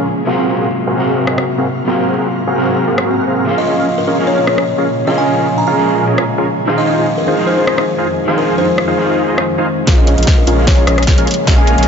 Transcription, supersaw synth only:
0.27 0.55 C4 loud
0.27 0.55 F#4 medium
0.27 0.55 G#4 medium
0.27 0.55 A#4 medium
0.27 0.55 F5 loud
0.58 0.67 C4 medium
0.58 0.67 F#4 medium
0.58 0.67 G#4 medium
0.58 0.67 A#4 medium
0.58 0.67 F5 medium
0.87 1.25 C4 medium
0.87 1.25 F#4 medium
0.87 1.25 G#4 medium
0.87 1.25 A#4 medium
0.87 1.25 F5 loud
1.27 1.43 C4 medium
1.27 1.43 F#4 medium
1.27 1.43 G#4 medium
1.27 1.43 A#4 medium
1.27 1.43 D#5 medium
1.58 1.67 C4 medium
1.58 1.67 F#4 medium
1.58 1.67 G#4 medium
1.58 1.67 A#4 medium
1.58 1.67 F5 medium
1.87 2.16 C4 medium
1.87 2.15 F#4 medium
1.87 2.16 G#4 medium
1.87 2.15 A#4 medium
1.87 2.16 F5 loud
2.18 2.27 C4 medium
2.18 2.27 F#4 medium
2.18 2.27 G#4 medium
2.18 2.27 A#4 medium
2.18 2.27 F5 medium
2.47 2.85 C4 medium
2.47 2.85 F#4 medium
2.47 2.85 G#4 medium
2.47 2.85 A#4 medium
2.47 2.85 F5 loud
2.87 3.15 C4 medium
2.87 3.15 F#4 medium
2.87 3.15 G#4 medium
2.87 3.15 A#4 medium
2.87 3.16 F5 medium
3.18 3.25 C4 medium
3.18 3.25 F#4 medium
3.18 3.25 G#4 medium
3.18 3.25 A#4 medium
3.18 3.25 F#5 medium
3.27 3.45 C4 medium
3.27 3.45 F#4 medium
3.27 3.45 G#4 medium
3.27 3.45 A#4 medium
3.27 3.45 F5 loud
3.47 3.75 C#4 medium
3.47 3.75 F4 medium
3.47 3.75 G#4 medium
3.47 3.75 A#4 medium
3.47 3.75 F5 loud
3.78 3.87 C#4 medium
3.78 3.87 F4 medium
3.78 3.87 G#4 medium
3.78 3.87 A#4 medium
3.78 3.87 F5 medium
4.07 4.45 C#4 medium
4.07 4.45 F4 medium
4.07 4.45 G#4 medium
4.07 4.45 A#4 medium
4.07 4.45 F5 loud
4.47 4.63 C#4 medium
4.47 4.63 F4 medium
4.47 4.63 G#4 medium
4.47 4.63 A#4 medium
4.47 4.63 D#5 medium
4.78 4.87 C#4 medium
4.78 4.87 F4 medium
4.78 4.87 G#4 medium
4.78 4.87 A#4 medium
4.78 4.87 F5 medium
5.07 5.35 C#4 medium
5.07 5.35 F4 medium
5.07 5.35 G#4 medium
5.07 5.35 A#4 medium
5.07 5.36 F5 loud
5.38 5.47 C#4 medium
5.38 5.47 F4 medium
5.38 5.47 G#4 medium
5.38 5.47 A#4 medium
5.38 5.47 F5 medium
5.67 6.05 C#4 medium
5.67 6.05 F4 medium
5.67 6.05 G#4 medium
5.67 6.05 A#4 medium
5.67 6.05 F5 loud
6.07 6.23 C#4 medium
6.07 6.23 F4 medium
6.07 6.23 G#4 medium
6.07 6.23 A#4 medium
6.07 6.23 D#5 medium
6.38 6.47 C#4 medium
6.38 6.47 F4 medium
6.38 6.47 G#4 medium
6.38 6.47 A#4 medium
6.38 6.47 F5 medium
6.67 6.96 D#4 loud
6.67 6.96 F4 medium
6.67 6.96 G#4 medium
6.67 6.96 C5 medium
6.67 6.96 F5 loud
6.98 7.07 D#4 medium
6.98 7.07 F4 medium
6.98 7.07 G#4 medium
6.98 7.07 C5 medium
6.98 7.07 F5 medium
7.28 7.65 D#4 medium
7.28 7.65 F4 medium
7.28 7.65 G#4 medium
7.28 7.65 C5 medium
7.28 7.65 F5 loud
7.68 7.83 D#4 medium
7.68 7.83 F4 medium
7.68 7.83 G#4 medium
7.68 7.83 C5 medium
7.68 7.83 D#5 medium
7.98 8.07 D#4 medium
7.98 8.07 F4 medium
7.98 8.07 G#4 medium
7.98 8.07 C5 medium
7.98 8.07 F5 medium
8.28 8.56 D#4 loud
8.28 8.56 F4 medium
8.28 8.56 G#4 medium
8.28 8.56 C5 medium
8.28 8.56 F5 loud
8.58 8.67 D#4 medium
8.58 8.67 F4 medium
8.58 8.67 G#4 medium
8.58 8.67 C5 medium
8.58 8.67 F5 medium
8.88 9.25 D#4 medium
8.88 9.25 F4 medium
8.88 9.25 G#4 medium
8.88 9.25 C5 medium
8.88 9.25 F5 loud
9.28 9.43 D#4 medium
9.28 9.43 F4 medium
9.28 9.43 G#4 medium
9.28 9.43 C5 medium
9.28 9.43 D#5 medium
9.58 9.67 D#4 medium
9.58 9.67 F4 medium
9.58 9.67 G#4 medium
9.58 9.67 C5 medium
9.58 9.67 F5 loud
9.87 10.15 C#4 loud
9.87 10.15 F4 medium
9.87 10.15 G#4 medium
9.87 10.15 A#4 medium
9.87 10.15 F5 loud
10.18 10.27 C#4 medium
10.18 10.27 F4 medium
10.18 10.27 G#4 medium
10.18 10.27 A#4 medium
10.18 10.27 F5 medium
10.47 10.85 C#4 medium
10.47 10.85 F4 medium
10.47 10.85 G#4 medium
10.47 10.85 A#4 medium
10.47 10.85 F5 loud
10.87 11.03 C#4 medium
10.87 11.03 F4 medium
10.87 11.03 G#4 medium
10.87 11.03 A#4 medium
10.87 11.03 D#5 medium
11.18 11.27 C#4 medium
11.18 11.27 F4 medium
11.18 11.27 G#4 medium
11.18 11.27 A#4 medium
11.18 11.27 F5 medium
11.47 11.75 C#4 loud
11.47 11.75 F4 medium
11.47 11.75 G#4 medium
11.47 11.75 A#4 medium
11.47 11.75 F5 loud
11.78 11.87 C#4 medium
11.78 11.87 F4 medium
11.78 11.87 G#4 medium
11.78 11.87 A#4 medium
11.78 11.87 F5 medium

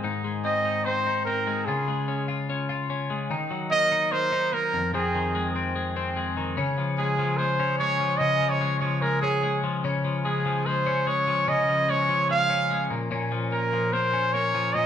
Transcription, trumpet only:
0.44 0.86 D#5 medium
0.84 1.24 C5 loud
1.25 1.67 A#4 medium
1.65 2.28 G#4 medium
3.71 4.13 D#5 loud
4.11 4.55 C5 loud
4.53 4.93 A#4 loud
4.94 5.51 G#4 medium
6.98 7.39 G#4 medium
7.37 7.78 C5 loud
7.78 8.20 C#5 loud
8.18 8.51 D#5 loud
8.50 8.79 C#5 loud
8.80 9.03 C#5 medium
9.01 9.21 A#4 loud
9.21 9.60 G#4 medium
10.25 10.68 G#4 medium
10.66 11.09 C5 loud
11.07 11.50 C#5 loud
11.49 11.92 D#5 loud
11.90 12.30 C#5 loud
12.31 12.87 F5 loud
13.52 13.94 A#4 medium
13.93 14.34 C5 loud
14.33 14.75 C#5 loud
14.73 14.85 D#5 loud

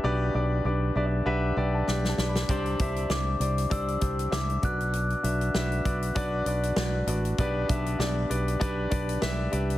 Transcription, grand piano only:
0.00 0.04 D4 loud
0.00 0.33 D4 medium
0.00 0.04 G4 medium
0.00 0.33 G4 medium
0.00 0.04 B4 medium
0.00 0.04 D5 loud
0.00 0.96 E5 medium
0.04 0.92 B2 medium
0.04 0.33 B4 medium
0.04 0.33 D5 loud
0.34 0.63 D4 medium
0.34 0.63 G4 medium
0.34 0.63 B4 medium
0.34 0.64 D5 medium
0.65 0.94 D4 medium
0.65 0.94 G4 medium
0.65 0.94 B4 medium
0.65 0.94 D5 medium
0.96 1.24 D4 medium
0.96 1.25 G4 medium
0.96 1.25 B4 medium
0.96 1.05 D5 medium
0.96 1.06 E5 medium
1.06 1.25 D5 medium
1.26 1.55 D4 medium
1.26 1.55 G4 medium
1.26 1.55 B4 medium
1.26 1.55 E5 loud
1.26 1.55 F#5 medium
1.57 1.86 D4 medium
1.57 1.86 G4 medium
1.57 1.86 B4 medium
1.57 1.86 D5 medium
1.57 1.73 G5 medium
1.75 1.87 A5 medium
1.88 2.16 D4 medium
1.88 2.17 G4 medium
1.88 2.17 B4 medium
1.88 2.17 D5 medium
1.88 2.07 G5 medium
2.09 2.27 A5 medium
2.19 2.47 D4 medium
2.19 2.47 G4 medium
2.19 2.48 B4 medium
2.19 2.48 D5 medium
2.29 2.48 B5 medium
2.50 3.37 C3 medium
2.50 2.78 D4 loud
2.50 2.78 G4 medium
2.50 2.78 C5 medium
2.50 2.79 D5 loud
2.80 3.08 D4 medium
2.80 3.09 G4 medium
2.80 3.09 C5 medium
2.80 3.09 E5 medium
3.10 3.39 D4 medium
3.10 3.39 G4 medium
3.10 3.39 C5 medium
3.10 3.39 E5 medium
3.40 3.69 D4 medium
3.40 3.69 G4 soft
3.40 3.70 C5 medium
3.40 3.70 D5 medium
3.70 3.99 D4 medium
3.70 4.00 G4 medium
3.70 4.00 C5 medium
3.70 4.00 D5 medium
4.01 4.29 D4 medium
4.01 4.30 G4 medium
4.01 4.30 C5 medium
4.01 4.30 D5 medium
4.31 4.60 D4 medium
4.31 4.61 G4 soft
4.31 4.61 C5 medium
4.31 4.61 E5 medium
4.62 5.51 B2 soft
4.62 5.20 D4 medium
4.62 5.20 F#4 medium
4.62 5.20 B4 medium
4.62 5.21 D5 medium
5.23 5.53 D4 medium
5.23 5.53 F#4 medium
5.23 5.53 B4 medium
5.23 5.53 E5 medium
5.55 5.84 D4 medium
5.55 5.84 F#4 medium
5.55 5.84 B4 medium
5.55 5.84 E5 medium
5.85 6.14 D4 medium
5.85 6.14 F#4 medium
5.85 6.14 B4 medium
5.85 6.14 D5 medium
6.15 6.45 D4 loud
6.15 6.45 F#4 medium
6.15 6.45 B4 medium
6.15 6.45 D5 loud
6.46 6.75 D4 medium
6.46 6.75 F#4 medium
6.46 6.75 B4 medium
6.46 6.76 D5 medium
6.77 7.06 D4 medium
6.77 7.06 F#4 medium
6.77 7.06 B4 medium
6.77 7.06 D5 medium
7.07 7.36 D4 medium
7.07 7.37 F#4 medium
7.07 7.37 B4 medium
7.07 7.37 D5 medium
7.39 8.27 B2 medium
7.39 7.67 D4 loud
7.39 7.67 G4 medium
7.39 7.68 B4 loud
7.39 7.68 D5 loud
7.69 7.97 D4 medium
7.69 7.98 G4 medium
7.69 7.98 B4 medium
7.69 7.98 E5 medium
7.99 8.28 D4 medium
7.99 8.28 G4 medium
7.99 8.28 B4 medium
7.99 8.29 D5 medium
8.30 8.58 D4 medium
8.30 8.59 G4 medium
8.30 8.59 B4 medium
8.30 8.59 D5 medium
8.60 8.89 D4 loud
8.60 8.89 G4 medium
8.60 8.89 B4 loud
8.60 8.90 D5 loud
8.90 9.20 D4 medium
8.90 9.20 G4 medium
8.90 9.20 B4 medium
8.90 9.20 D5 medium
9.21 9.50 D4 medium
9.21 9.50 G4 medium
9.21 9.51 B4 medium
9.21 9.51 E5 medium
9.51 9.77 D4 medium
9.51 9.77 G4 medium
9.51 9.77 B4 medium
9.51 9.77 D5 medium

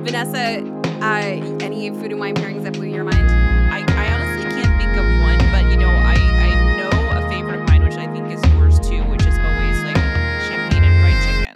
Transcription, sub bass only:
3.12 3.46 A#1 loud
3.50 3.67 A#1 medium
4.64 5.03 F1 medium
5.02 6.50 A#1 medium
6.54 6.71 A#1 medium
7.68 7.85 D#2 medium
8.44 8.77 D#2 medium
8.82 9.15 F1 medium
9.20 9.53 F1 loud
9.57 9.75 F1 medium
10.71 11.11 F2 medium
11.09 11.45 F1 medium

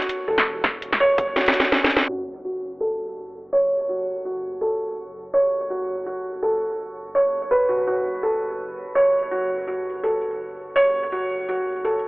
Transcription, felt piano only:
0.00 1.36 F#4 medium
0.00 0.28 A4 medium
0.00 1.00 C#5 loud
0.28 0.39 A4 medium
1.00 1.17 C#5 loud
1.36 1.48 F#4 medium
1.55 1.71 F#4 medium
1.73 1.89 C#4 medium
2.09 2.20 F#4 medium
2.45 2.62 F#4 medium
2.80 2.92 A4 medium
3.53 3.70 C#5 loud
3.89 4.01 F#4 medium
4.25 4.43 F#4 medium
4.61 4.73 A4 medium
5.34 5.51 C#5 medium
5.70 5.81 F#4 medium
6.06 6.23 F#4 medium
6.42 6.54 A4 medium
7.15 7.32 C#5 medium
7.51 7.67 B4 medium
7.69 7.85 F#4 medium
7.87 8.04 F#4 medium
8.23 8.34 A4 medium
8.95 9.13 C#5 loud
9.31 9.43 F#4 medium
9.67 9.85 F#4 medium
10.03 10.15 A4 medium
10.76 10.93 C#5 loud
11.12 11.24 F#4 medium
11.49 11.66 F#4 medium
11.85 11.96 A4 medium

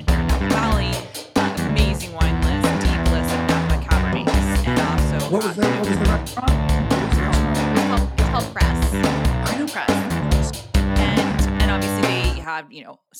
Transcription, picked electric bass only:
0.08 0.28 E2 medium
0.41 0.50 G2 medium
0.52 0.61 D2 medium
0.62 0.72 D2 medium
0.72 0.92 B1 medium
1.37 1.47 G2 medium
1.57 1.67 E2 medium
1.69 1.88 D2 medium
2.21 2.53 E2 medium
2.53 2.63 G2 medium
2.64 2.74 E2 medium
2.75 2.84 G2 medium
2.85 3.45 E2 medium
3.49 3.69 E2 medium
3.91 4.12 F#2 medium
4.34 4.54 G2 medium
4.67 4.77 B2 medium
4.77 4.87 E2 medium
4.88 4.98 E2 medium
4.99 5.19 D2 medium
5.63 5.73 B2 medium
5.85 5.94 G2 medium
5.95 6.15 E2 medium
6.48 6.81 D2 medium
6.80 6.90 A1 medium
6.91 7.00 D2 medium
7.00 7.11 A1 medium
7.12 7.75 D2 medium
7.75 7.96 G2 medium
8.19 8.39 A1 medium
8.61 8.81 E2 medium
8.93 9.03 G2 medium
9.04 9.14 D2 medium
9.14 9.25 D2 medium
9.25 9.46 B1 medium
9.89 9.99 G2 medium
10.10 10.21 E2 medium
10.22 10.42 D2 medium
10.75 11.09 G2 medium
11.08 11.17 D2 medium
11.19 11.28 G2 medium
11.31 11.39 D2 medium
11.40 12.04 G2 medium
12.04 12.24 B2 medium

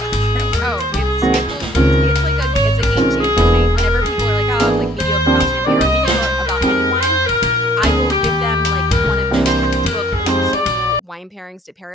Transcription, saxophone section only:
0.00 0.54 G#4 medium
0.53 0.80 A#4 medium
0.80 0.92 C5 medium
0.93 1.57 G#4 medium
1.75 2.39 A#4 medium
2.40 2.55 C5 medium
2.54 2.80 C#5 medium
2.80 3.22 A#4 medium
3.20 3.72 G#4 medium
3.75 4.03 A#4 medium
4.02 4.85 G#4 medium
4.98 5.62 C5 loud
5.65 5.79 D5 medium
5.79 6.07 D#5 medium
6.04 6.46 C5 loud
6.46 7.01 A#4 medium
7.00 7.28 C5 loud
7.27 7.82 A#4 medium
7.84 8.08 G#4 medium
8.11 8.87 G4 medium
8.91 9.32 A#4 medium
9.47 9.84 C5 medium
9.86 10.13 A#4 medium
10.13 10.26 G#4 medium
10.28 10.54 C5 medium
10.54 10.99 D5 medium

